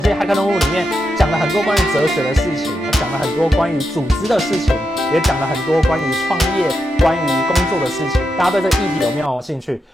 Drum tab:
TB |--x---x---x---x-|--x---x---x-----|--x---x---x---x-|--x---x---x---x-|
CP |----x-------x---|----x-----------|----x-------x---|----x-------x---|
SD |----------------|------------oooo|----------------|----------------|
BD |o---o---o---o---|o---o---o---o---|o---o---o---o---|o---o---o---o---|